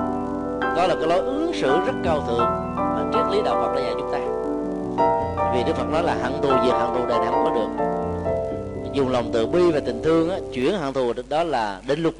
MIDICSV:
0, 0, Header, 1, 2, 480
1, 0, Start_track
1, 0, Tempo, 721154
1, 1360, Time_signature, 4, 2, 24, 8
1, 2817, Tempo, 762389
1, 4257, Tempo, 819672
1, 4737, Tempo, 924499
1, 6440, End_track
2, 0, Start_track
2, 0, Title_t, "Grand piano"
2, 0, Program_c, 0, 0
2, 0, Control_c, 0, 64, 127
2, 0, Note_on_c, 0, 40, 43
2, 0, Note_on_c, 0, 47, 31
2, 0, Note_on_c, 0, 55, 32
2, 0, Note_on_c, 0, 59, 33
2, 0, Note_on_c, 0, 62, 36
2, 0, Note_on_c, 0, 74, 57
2, 0, Note_on_c, 0, 76, 41
2, 0, Note_on_c, 0, 78, 52
2, 0, Note_on_c, 0, 79, 58
2, 0, Note_on_c, 0, 81, 45
2, 0, Note_on_c, 0, 83, 55
2, 0, Note_on_c, 0, 84, 38
2, 0, Note_on_c, 0, 86, 50
2, 0, Note_on_c, 0, 88, 57
2, 0, Note_on_c, 0, 90, 72
2, 55, Note_on_c, 0, 67, 30
2, 129, Note_off_c, 0, 62, 0
2, 178, Note_on_c, 0, 62, 38
2, 249, Note_off_c, 0, 67, 0
2, 302, Note_on_c, 0, 71, 37
2, 371, Note_off_c, 0, 62, 0
2, 391, Note_off_c, 0, 76, 0
2, 391, Note_off_c, 0, 81, 0
2, 391, Note_off_c, 0, 84, 0
2, 408, Note_off_c, 0, 88, 0
2, 410, Note_on_c, 0, 91, 84
2, 417, Note_off_c, 0, 79, 0
2, 417, Note_on_c, 0, 79, 64
2, 418, Note_on_c, 0, 88, 56
2, 419, Note_on_c, 0, 67, 38
2, 419, Note_on_c, 0, 84, 58
2, 493, Note_off_c, 0, 71, 0
2, 545, Note_on_c, 0, 71, 35
2, 611, Note_off_c, 0, 67, 0
2, 664, Note_on_c, 0, 67, 44
2, 732, Note_off_c, 0, 71, 0
2, 772, Note_on_c, 0, 71, 40
2, 849, Note_off_c, 0, 67, 0
2, 899, Note_on_c, 0, 67, 40
2, 961, Note_off_c, 0, 71, 0
2, 1015, Note_on_c, 0, 62, 35
2, 1083, Note_off_c, 0, 67, 0
2, 1099, Note_off_c, 0, 79, 0
2, 1099, Note_off_c, 0, 88, 0
2, 1100, Note_off_c, 0, 84, 0
2, 1120, Note_off_c, 0, 90, 0
2, 1120, Note_on_c, 0, 90, 78
2, 1122, Note_off_c, 0, 91, 0
2, 1125, Note_off_c, 0, 83, 0
2, 1125, Note_on_c, 0, 83, 56
2, 1128, Note_off_c, 0, 78, 0
2, 1128, Note_off_c, 0, 86, 0
2, 1128, Note_on_c, 0, 78, 58
2, 1128, Note_on_c, 0, 86, 57
2, 1133, Note_off_c, 0, 55, 0
2, 1133, Note_on_c, 0, 55, 36
2, 1199, Note_off_c, 0, 62, 0
2, 1244, Note_off_c, 0, 47, 0
2, 1244, Note_on_c, 0, 47, 37
2, 1317, Note_off_c, 0, 55, 0
2, 1337, Note_off_c, 0, 40, 0
2, 1361, Note_off_c, 0, 47, 0
2, 1361, Note_on_c, 0, 40, 47
2, 1372, Control_c, 0, 64, 0
2, 1374, Note_off_c, 0, 59, 0
2, 1374, Note_off_c, 0, 74, 0
2, 1484, Control_c, 0, 64, 127
2, 1484, Note_on_c, 0, 47, 35
2, 1572, Note_off_c, 0, 83, 0
2, 1573, Note_off_c, 0, 78, 0
2, 1573, Note_off_c, 0, 86, 0
2, 1590, Note_on_c, 0, 88, 78
2, 1596, Note_off_c, 0, 90, 0
2, 1596, Note_on_c, 0, 81, 53
2, 1596, Note_on_c, 0, 84, 58
2, 1599, Note_on_c, 0, 76, 54
2, 1601, Note_on_c, 0, 54, 40
2, 1675, Note_off_c, 0, 47, 0
2, 1727, Note_on_c, 0, 59, 34
2, 1797, Note_off_c, 0, 54, 0
2, 1826, Note_off_c, 0, 81, 0
2, 1826, Note_off_c, 0, 84, 0
2, 1828, Note_off_c, 0, 76, 0
2, 1841, Note_off_c, 0, 88, 0
2, 1845, Note_on_c, 0, 86, 72
2, 1848, Note_on_c, 0, 83, 54
2, 1851, Note_on_c, 0, 74, 52
2, 1853, Note_on_c, 0, 79, 49
2, 1856, Note_on_c, 0, 62, 39
2, 1923, Note_off_c, 0, 59, 0
2, 1977, Note_on_c, 0, 69, 37
2, 2050, Note_off_c, 0, 62, 0
2, 2079, Note_off_c, 0, 83, 0
2, 2080, Note_off_c, 0, 74, 0
2, 2081, Note_off_c, 0, 79, 0
2, 2088, Note_on_c, 0, 88, 79
2, 2093, Note_on_c, 0, 81, 59
2, 2094, Note_off_c, 0, 86, 0
2, 2096, Note_on_c, 0, 76, 58
2, 2096, Note_on_c, 0, 84, 57
2, 2100, Note_on_c, 0, 66, 42
2, 2173, Note_off_c, 0, 69, 0
2, 2224, Note_on_c, 0, 71, 41
2, 2294, Note_off_c, 0, 66, 0
2, 2321, Note_off_c, 0, 81, 0
2, 2322, Note_off_c, 0, 84, 0
2, 2323, Note_off_c, 0, 76, 0
2, 2332, Note_on_c, 0, 86, 73
2, 2336, Note_off_c, 0, 88, 0
2, 2337, Note_on_c, 0, 74, 60
2, 2341, Note_on_c, 0, 79, 63
2, 2341, Note_on_c, 0, 83, 57
2, 2345, Note_on_c, 0, 66, 44
2, 2413, Note_off_c, 0, 71, 0
2, 2474, Note_on_c, 0, 71, 41
2, 2532, Note_off_c, 0, 66, 0
2, 2593, Note_on_c, 0, 66, 43
2, 2655, Note_off_c, 0, 71, 0
2, 2709, Note_on_c, 0, 71, 41
2, 2776, Note_off_c, 0, 66, 0
2, 2834, Note_on_c, 0, 69, 46
2, 2894, Note_off_c, 0, 71, 0
2, 2947, Note_on_c, 0, 62, 40
2, 3015, Note_off_c, 0, 69, 0
2, 3028, Note_off_c, 0, 74, 0
2, 3030, Note_off_c, 0, 79, 0
2, 3030, Note_off_c, 0, 83, 0
2, 3051, Note_off_c, 0, 86, 0
2, 3069, Note_on_c, 0, 54, 39
2, 3134, Note_off_c, 0, 62, 0
2, 3187, Note_on_c, 0, 47, 36
2, 3256, Note_off_c, 0, 54, 0
2, 3273, Note_off_c, 0, 40, 0
2, 3288, Note_on_c, 0, 82, 87
2, 3292, Note_on_c, 0, 70, 66
2, 3293, Note_on_c, 0, 79, 56
2, 3295, Note_on_c, 0, 76, 65
2, 3299, Note_on_c, 0, 34, 46
2, 3303, Note_off_c, 0, 47, 0
2, 3309, Control_c, 0, 64, 0
2, 3395, Control_c, 0, 64, 127
2, 3425, Note_on_c, 0, 41, 37
2, 3519, Note_off_c, 0, 70, 0
2, 3520, Note_off_c, 0, 79, 0
2, 3521, Note_off_c, 0, 76, 0
2, 3534, Note_off_c, 0, 82, 0
2, 3536, Note_on_c, 0, 86, 74
2, 3542, Note_on_c, 0, 74, 65
2, 3544, Note_on_c, 0, 79, 58
2, 3546, Note_on_c, 0, 82, 57
2, 3548, Note_on_c, 0, 53, 37
2, 3614, Note_off_c, 0, 41, 0
2, 3663, Note_on_c, 0, 58, 35
2, 3734, Note_off_c, 0, 53, 0
2, 3779, Note_on_c, 0, 62, 32
2, 3849, Note_off_c, 0, 58, 0
2, 3892, Note_on_c, 0, 69, 37
2, 3966, Note_off_c, 0, 62, 0
2, 4023, Note_on_c, 0, 65, 38
2, 4084, Note_off_c, 0, 69, 0
2, 4134, Note_on_c, 0, 69, 39
2, 4212, Note_off_c, 0, 65, 0
2, 4232, Note_off_c, 0, 74, 0
2, 4233, Note_off_c, 0, 79, 0
2, 4234, Note_off_c, 0, 82, 0
2, 4245, Note_on_c, 0, 88, 88
2, 4253, Note_on_c, 0, 84, 63
2, 4254, Note_off_c, 0, 86, 0
2, 4254, Note_on_c, 0, 81, 67
2, 4255, Note_on_c, 0, 65, 42
2, 4255, Note_on_c, 0, 76, 65
2, 4326, Note_off_c, 0, 69, 0
2, 4362, Note_on_c, 0, 86, 71
2, 4363, Note_off_c, 0, 76, 0
2, 4363, Note_off_c, 0, 81, 0
2, 4363, Note_off_c, 0, 84, 0
2, 4366, Note_on_c, 0, 82, 51
2, 4367, Note_off_c, 0, 88, 0
2, 4368, Note_on_c, 0, 74, 54
2, 4369, Note_on_c, 0, 79, 57
2, 4373, Note_on_c, 0, 69, 38
2, 4442, Note_off_c, 0, 65, 0
2, 4494, Note_on_c, 0, 65, 42
2, 4563, Note_off_c, 0, 69, 0
2, 4591, Note_off_c, 0, 82, 0
2, 4593, Note_off_c, 0, 74, 0
2, 4593, Note_off_c, 0, 79, 0
2, 4607, Note_off_c, 0, 86, 0
2, 4611, Note_on_c, 0, 84, 74
2, 4616, Note_on_c, 0, 72, 52
2, 4617, Note_on_c, 0, 77, 51
2, 4620, Note_on_c, 0, 81, 54
2, 4621, Note_on_c, 0, 69, 35
2, 4688, Note_off_c, 0, 65, 0
2, 4725, Note_on_c, 0, 82, 79
2, 4730, Note_off_c, 0, 72, 0
2, 4730, Note_off_c, 0, 77, 0
2, 4732, Note_off_c, 0, 81, 0
2, 4733, Note_on_c, 0, 76, 53
2, 4734, Note_on_c, 0, 70, 54
2, 4735, Note_on_c, 0, 79, 55
2, 4736, Note_off_c, 0, 84, 0
2, 4738, Note_on_c, 0, 62, 37
2, 4808, Note_off_c, 0, 69, 0
2, 4859, Note_on_c, 0, 58, 31
2, 4921, Note_off_c, 0, 62, 0
2, 4950, Note_off_c, 0, 70, 0
2, 4950, Note_off_c, 0, 76, 0
2, 4951, Note_off_c, 0, 79, 0
2, 4963, Note_off_c, 0, 82, 0
2, 4964, Note_on_c, 0, 81, 64
2, 4969, Note_on_c, 0, 69, 54
2, 4971, Note_on_c, 0, 74, 48
2, 4971, Note_on_c, 0, 77, 50
2, 4975, Note_on_c, 0, 53, 31
2, 5044, Note_off_c, 0, 58, 0
2, 5093, Note_on_c, 0, 41, 30
2, 5166, Note_off_c, 0, 53, 0
2, 5192, Note_off_c, 0, 34, 0
2, 5195, Note_off_c, 0, 69, 0
2, 5197, Note_off_c, 0, 74, 0
2, 5197, Note_off_c, 0, 77, 0
2, 5210, Note_off_c, 0, 81, 0
2, 5211, Note_on_c, 0, 76, 62
2, 5214, Note_off_c, 0, 41, 0
2, 5217, Note_on_c, 0, 69, 44
2, 5219, Note_on_c, 0, 72, 48
2, 5221, Note_on_c, 0, 36, 38
2, 5224, Control_c, 0, 64, 0
2, 5315, Control_c, 0, 64, 127
2, 5347, Note_on_c, 0, 43, 27
2, 5472, Note_on_c, 0, 48, 27
2, 5540, Note_off_c, 0, 43, 0
2, 5593, Note_on_c, 0, 58, 27
2, 5662, Note_off_c, 0, 48, 0
2, 5707, Note_on_c, 0, 62, 30
2, 5781, Note_off_c, 0, 58, 0
2, 5835, Note_on_c, 0, 67, 29
2, 5897, Note_off_c, 0, 62, 0
2, 5952, Note_on_c, 0, 60, 31
2, 6019, Note_off_c, 0, 67, 0
2, 6061, Note_on_c, 0, 67, 31
2, 6137, Note_off_c, 0, 60, 0
2, 6191, Note_on_c, 0, 60, 33
2, 6251, Note_off_c, 0, 67, 0
2, 6302, Note_on_c, 0, 67, 32
2, 6375, Note_off_c, 0, 60, 0
2, 6440, Note_off_c, 0, 36, 0
2, 6440, Note_off_c, 0, 67, 0
2, 6440, Note_off_c, 0, 69, 0
2, 6440, Note_off_c, 0, 72, 0
2, 6440, Note_off_c, 0, 76, 0
2, 6440, End_track
0, 0, End_of_file